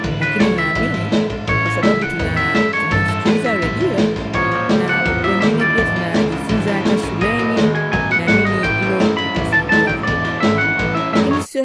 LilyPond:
<<
  \new Staff \with { instrumentName = "Clean electric guitar" } { \time 4/4 \key a \major \tempo 4 = 167 b'8 b'8 cis''8 e''2 r8 | cis''4 e''8 fis''4 e''8 e''8 cis''8 | a'8 a'8 b'8 e''2 r8 | cis''4 r8 fis''4 e''8 e''8 d''8~ |
d''2. r4 | dis''4. gis''8 gis''8 fis''8 fis''8 dis''8 | g''4. b''4 a''8 a''8 g''8 | d''4 e''8 fis''4 e''8 e''8 cis''8 | }
  \new Staff \with { instrumentName = "Steel-string acoustic guitar" } { \time 4/4 \key a \major <e, b, e gis d' e'>8 <e gis d' e'>8 <e gis d' e'>8 <e gis d' e'>8 <e, b, e gis d' e'>8 <e gis d' e'>8 <e gis d' e'>8 <e gis d' e'>8 | <a, e g cis' e'>8 <g cis' e'>8 <e g cis' e'>8 <g cis' e'>8 <a, e g cis' e'>8 <g cis' e'>8 <e g cis' e'>8 <g cis' e'>8 | <a, e g cis' e'>8 <g cis' e'>8 <e g cis' e'>8 <g cis' e'>8 <a, e g cis' e'>8 <g cis' e'>8 <e g cis' e'>8 <g cis' e'>8 | <ais, e g cis' e'>8 <g cis' e'>8 <e g cis' e'>8 <g cis' e'>8 <ais, e g cis' e'>8 <g cis' e'>8 <e g cis' e'>8 <g cis' e'>8 |
<e, b, e gis d' e'>8 <e gis d' e'>8 <e gis d' e'>8 <e gis d' e'>8 <e, b, e gis d' e'>8 <e gis d' e'>8 <e gis d' e'>8 <e gis d' e'>8 | <b, dis a b fis'>8 <a b fis'>8 <dis a b fis'>8 <a b fis'>8 <b, dis a b fis'>8 <a b fis'>8 <dis a b fis'>8 <a b fis'>8 | <a, e g cis' e'>8 <g cis' e'>8 <e g cis' e'>8 <g cis' e'>8 <a, e g cis' e'>8 <g cis' e'>8 <e g e'>8 <g cis' e'>8 | <e, b, e gis d' e'>8 <e gis d' e'>8 <e gis d' e'>8 <e gis d' e'>8 <a, e g cis' e'>8 <g cis' e'>8 <e g cis' e'>8 <g cis' e'>8 | }
  \new Staff \with { instrumentName = "Clean electric guitar" } { \clef bass \time 4/4 \key a \major r1 | r1 | r1 | <ais, f>8 <ais, f>8 <ais, g>8 <ais, g>8 <ais, f>8 <ais, f>8 <ais, g>8 <ais, g>8 |
<e, b,>8 <e, b,>8 <e, cis>8 <e, cis>8 <e, b,>8 <e, b,>8 <e, cis>8 <e, cis>8 | <b, fis>8 <b, fis>8 <b, gis>8 <b, gis>8 <b, fis>8 <b, fis>8 <b, gis>8 <b, gis>8 | <a, e>8 <a, e>8 <a, fis>8 <a, fis>8 <a, e>8 <a, e>8 <a, fis>8 <a, fis>8 | <e, b,>8 <e, b,>8 <e, cis>8 <e, cis>8 <a, e>8 <a, e>8 <a, fis>8 <a, fis>8 | }
  \new Staff \with { instrumentName = "Upright bass" } { \clef bass \time 4/4 \key a \major d,4 cis,4 b,,8 gis,,8 b,,4 | a,,4 cis,4 e,4 fis,4 | g,4 fis,4 e,8 cis,8 b,,4 | ais,,4 cis,4 e,4 dis,4 |
e,,4 cis,4 b,,8 gis,,8 b,,4 | b,,4 dis,4 fis,4 gis,,4 | a,,4 fis,4 e,8 cis,8 e,4 | e,,4 gis,,4 a,,4 fis,4 | }
  \new DrumStaff \with { instrumentName = "Drums" } \drummode { \time 4/4 <bd cymr>8 cymr8 <cymr sn>8 cymr8 <bd cymr>8 cymr8 <cymr sn>8 <bd cymr>8 | <bd cymr>8 cymr8 <cymr sn>8 cymr8 <bd cymr>8 cymr8 <cymr sn>8 <cymr sn>8 | <bd cymr>8 cymr8 <cymr sn>8 cymr8 <bd cymr>8 cymr8 <cymr sn>8 <bd cymr sn>8 | <bd cymr>8 cymr8 <cymr sn>8 cymr8 <bd cymr>8 cymr8 <cymr sn>8 cymr8 |
<bd cymr>8 cymr8 <cymr sn>8 cymr8 <bd cymr>8 cymr8 <cymr sn>8 <bd cymr sn>8 | <bd cymr>8 cymr8 <cymr sn>8 cymr8 <bd cymr>8 cymr8 <cymr sn>8 <cymr sn>8 | <bd cymr>8 cymr8 <cymr sn>8 cymr8 <bd cymr>8 cymr8 <cymr sn>8 <bd cymr>8 | <bd cymr>8 cymr8 <cymr sn>8 cymr8 <bd cymr>8 cymr8 <cymr sn>8 <cymr sn>8 | }
>>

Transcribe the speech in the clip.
Lakini naamini kwa sababu tuna tunasikiliza redio na wengine pia tunajifunza hata shuleni naamini hilo litasaidia zaidi. Lakini sio